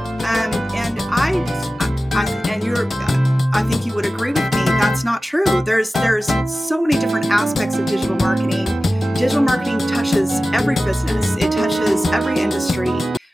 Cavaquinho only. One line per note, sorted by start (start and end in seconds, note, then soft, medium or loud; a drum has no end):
0.04 0.18 A4 soft
0.04 0.18 C5 soft
0.04 0.19 F5 soft
0.18 0.34 D4 soft
0.18 0.34 A4 soft
0.18 0.33 C5 medium
0.18 0.32 F5 medium
0.34 0.50 A4 medium
0.34 0.50 C5 medium
0.34 0.50 F5 medium
0.51 0.66 F4 medium
0.51 0.66 G4 medium
0.51 0.67 B4 medium
0.51 0.67 D5 medium
0.68 0.82 G4 soft
0.68 0.82 B4 soft
0.68 0.83 D5 soft
0.83 muted cavaquinho stroke soft
0.96 1.30 G4 soft
0.96 1.29 B4 medium
0.96 1.29 D5 medium
1.31 1.45 G4 soft
1.31 1.46 B4 soft
1.31 1.46 D5 soft
1.46 1.62 F4 medium
1.46 1.62 G4 medium
1.46 1.62 B4 medium
1.46 1.61 D5 medium
1.62 1.78 G4 soft
1.62 1.78 B4 soft
1.62 1.78 D5 soft
1.80 1.95 E4 medium
1.80 1.95 A4 medium
1.80 1.95 C5 medium
1.80 1.95 E5 medium
1.97 muted cavaquinho stroke soft
2.11 2.26 E4 medium
2.11 2.27 A4 soft
2.11 2.26 C5 medium
2.11 2.27 E5 medium
2.27 2.59 A4 medium
2.27 2.58 C5 medium
2.61 2.75 A4 soft
2.61 2.75 C5 soft
2.61 2.75 E5 soft
2.75 2.90 E4 soft
2.75 2.91 A4 soft
2.75 2.90 C5 soft
2.75 2.89 E5 medium
2.90 3.07 A4 medium
2.90 3.07 C5 medium
2.90 3.06 E5 medium
3.09 3.23 E4 medium
3.09 3.23 A4 medium
3.09 3.24 C5 medium
3.09 3.24 E5 medium
3.25 3.38 A4 soft
3.25 3.38 C5 soft
3.25 3.39 E5 soft
3.39 muted cavaquinho stroke soft
3.54 3.87 A4 soft
3.54 3.86 C5 medium
3.54 3.86 E5 medium
3.89 4.02 A4 soft
3.89 4.03 C5 soft
3.89 4.03 E5 soft
4.03 4.18 E4 medium
4.03 4.19 A4 medium
4.03 4.18 C5 medium
4.03 4.18 E5 medium
4.19 4.35 A4 soft
4.19 4.34 C5 soft
4.19 4.34 E5 soft
4.35 4.46 A4 medium
4.35 4.46 C5 medium
4.35 4.46 E5 medium
4.52 4.63 A4 medium
4.52 4.63 C5 medium
4.52 4.63 E5 medium
4.67 4.78 A4 medium
4.67 4.78 C5 medium
4.67 4.78 E5 medium
4.82 4.93 A4 medium
4.82 4.93 C5 medium
4.82 4.93 E5 medium
5.46 5.58 A4 medium
5.46 5.58 C5 medium
5.46 5.57 E5 medium
5.95 6.06 A4 medium
5.95 6.06 C5 medium
5.95 6.06 E5 medium
6.28 6.39 A4 medium
6.28 6.39 C5 medium
6.28 6.39 E5 medium
6.92 7.07 A4 medium
6.92 7.07 C5 medium
6.92 7.08 E5 medium
6.92 7.08 G5 medium
7.09 7.18 A4 medium
7.09 7.18 C5 medium
7.09 7.18 E5 medium
7.09 7.18 G5 medium
7.23 7.71 A4 soft
7.23 7.71 C5 medium
7.23 7.71 E5 soft
7.23 7.72 G5 medium
7.73 7.87 C5 soft
7.73 7.88 E5 soft
7.73 7.87 G5 soft
7.88 8.03 A4 medium
7.88 8.03 C5 medium
7.88 8.03 E5 medium
7.88 8.02 G5 medium
8.03 8.19 C5 soft
8.03 8.19 E5 soft
8.03 8.19 G5 soft
8.20 8.50 A4 medium
8.20 8.50 C5 medium
8.20 8.51 E5 medium
8.20 8.51 G5 medium
8.51 8.65 A4 soft
8.51 8.65 C5 soft
8.51 8.65 E5 medium
8.51 8.66 G5 medium
8.66 8.76 A4 medium
8.66 8.76 C5 medium
8.66 8.76 E5 medium
8.66 8.77 G5 medium
9.02 9.14 C5 soft
9.02 9.15 E5 soft
9.02 9.15 G5 soft
9.14 9.30 A4 medium
9.14 9.31 C5 medium
9.14 9.30 E5 medium
9.14 9.30 G5 medium
9.31 9.47 C5 soft
9.31 9.47 E5 soft
9.31 9.46 G5 soft
9.49 9.64 E4 medium
9.49 9.64 A4 medium
9.49 9.64 C#5 medium
9.49 9.65 F#5 medium
9.66 9.74 E4 medium
9.66 9.74 A4 medium
9.66 9.75 C#5 medium
9.66 9.75 F#5 medium
9.80 10.27 E4 medium
9.80 10.27 A4 medium
9.80 10.28 C#5 medium
9.80 10.28 F#5 medium
10.29 10.43 A4 soft
10.29 10.43 C#5 soft
10.29 10.44 F#5 medium
10.43 10.59 E4 medium
10.43 10.59 A4 medium
10.43 10.59 C#5 medium
10.43 10.57 F#5 medium
10.58 10.75 A4 soft
10.58 10.75 C#5 soft
10.58 10.74 F#5 soft
10.76 11.06 D#4 medium
10.76 11.07 A4 medium
10.76 11.07 B4 medium
10.76 11.08 D#5 medium
11.07 11.22 D#4 soft
11.07 11.23 A4 soft
11.07 11.23 B4 medium
11.07 11.23 D#5 medium
11.23 11.33 D#4 medium
11.23 11.33 A4 medium
11.23 11.33 B4 medium
11.23 11.33 D#5 medium
11.58 11.72 A4 soft
11.58 11.72 B4 soft
11.58 11.72 D#5 soft
11.72 11.87 D#4 medium
11.72 11.88 A4 medium
11.72 11.88 B4 medium
11.72 11.87 D#5 medium
11.88 12.04 B4 soft
11.88 12.03 D#5 medium
12.05 12.20 E4 medium
12.05 12.20 G#4 medium
12.05 12.20 B4 medium
12.05 12.21 D#5 medium
12.23 12.31 E4 medium
12.23 12.31 G#4 medium
12.23 12.31 B4 medium
12.23 12.32 D#5 medium
12.38 12.84 E4 soft
12.38 12.84 G#4 soft
12.38 12.85 B4 medium
12.38 12.85 D#5 medium
12.86 13.00 G#4 soft
12.86 13.00 B4 soft
12.86 13.00 D#5 medium
13.00 13.15 E4 medium
13.00 13.16 G#4 medium
13.00 13.16 B4 medium
13.00 13.15 D#5 medium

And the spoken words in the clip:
Um, and I, I, and you're, I think you would agree with me. That's not true. There's there's so many different aspects of digital marketing. Digital marketing touches every business. It touches every industry,